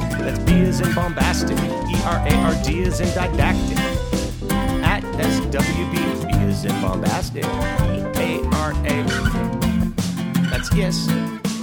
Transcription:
0.00 upright bass A#1, grand piano E5, ride
0.11 snare
0.18 grand piano G3 A#3 D4 E4, snare, ride
0.30 upright bass G1, hi-hat pedal
0.48 grand piano G3 A3 C#4 G4 C#5, kick, ride
0.60 upright bass A1
0.90 upright bass A#1, hi-hat pedal, ride
1.08 muted upright bass stroke, ride
1.20 upright bass D2, ride
1.40 grand piano F3 A3 C4 E4
1.50 upright bass G1, hi-hat pedal, ride
1.62 snare
1.68 grand piano F3 A3 C4 D4 A#5, muted upright bass stroke, snare, ride
1.81 upright bass A1, grand piano A5, ride
1.99 grand piano G5, snare
2.11 upright bass B1, grand piano F#5, hi-hat pedal, ride
2.29 grand piano F5, snare, ride
2.42 upright bass C2, grand piano E5, ride
2.59 grand piano G4, snare
2.71 upright bass G2, grand piano A#4, hi-hat pedal, ride
2.90 grand piano D5, muted upright bass stroke, snare
3.02 upright bass E2, grand piano E5, snare
3.20 grand piano A#4, snare
3.32 upright bass D2, grand piano G3 A#3 D4 E4, snare, hi-hat pedal
3.50 kick, crash
3.61 upright bass C2
3.81 grand piano C5, muted upright bass stroke
3.92 upright bass B1, hi-hat pedal, ride
3.96 grand piano B4
4.11 grand piano G3 B3 D4 E4, ride
4.22 upright bass E1, ride
4.41 grand piano G3 B3 D4 G4
4.53 upright bass F1, hi-hat pedal, ride
4.83 upright bass G1, ride
5.01 grand piano A#4, ride
5.12 upright bass A1, grand piano A#3 D4 F4 A4, hi-hat pedal, ride
5.17 grand piano A4
5.31 ride
5.42 upright bass C2, grand piano A#3 D4 E4 A4, ride
5.73 upright bass E2, hi-hat pedal, ride
6.02 upright bass F2, grand piano A3 C4 E4 G4, ride
6.24 grand piano F5
6.32 upright bass G2, hi-hat pedal, ride
6.38 grand piano E5
6.63 upright bass A2, ride
6.81 snare
6.93 upright bass B2, grand piano A3 C4 E4 A4, hi-hat pedal, ride
7.22 upright bass A#2, ride
7.42 grand piano A#4
7.53 upright bass G#2, hi-hat pedal, ride
7.57 grand piano D5
7.72 grand piano C5, ride
7.83 upright bass G2, ride
7.88 grand piano D5
8.01 grand piano C5, muted upright bass stroke
8.13 upright bass F2, hi-hat pedal, ride
8.18 grand piano A#4
8.32 grand piano A#3 C4 F4 G4, ride
8.43 upright bass D#2, ride
8.74 upright bass D2, hi-hat pedal, ride
8.91 muted upright bass stroke, ride
9.03 upright bass C2, grand piano A#3 C4 F4 G4
9.22 kick
9.33 upright bass A#1, grand piano A#3 C4 F4 A#4, hi-hat pedal, ride
9.53 ride
9.63 upright bass D2, ride

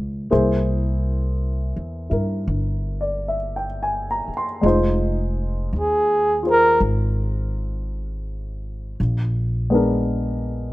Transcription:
Already playing: upright bass C#2, grand piano A#3 C#4 G#4 C5
0.31 upright bass C2, grand piano A#3 E4 G#4 C5
1.76 upright bass E2
2.10 upright bass G2, grand piano E4 A#4
2.48 upright bass G1
3.01 grand piano D5
3.28 grand piano E5
3.56 grand piano G5
3.83 grand piano G#5
4.11 grand piano A#5
4.28 muted upright bass stroke
4.37 grand piano C6
4.61 upright bass F1, grand piano G#3 D#4 F4
4.66 grand piano C5
5.73 upright bass D#2
5.79 flugelhorn G#4
6.43 grand piano F4 G#4 C5
6.50 flugelhorn A#4
6.80 upright bass G#1
9.00 upright bass A#1
9.70 grand piano G#3 B3 D4
9.75 grand piano A#4

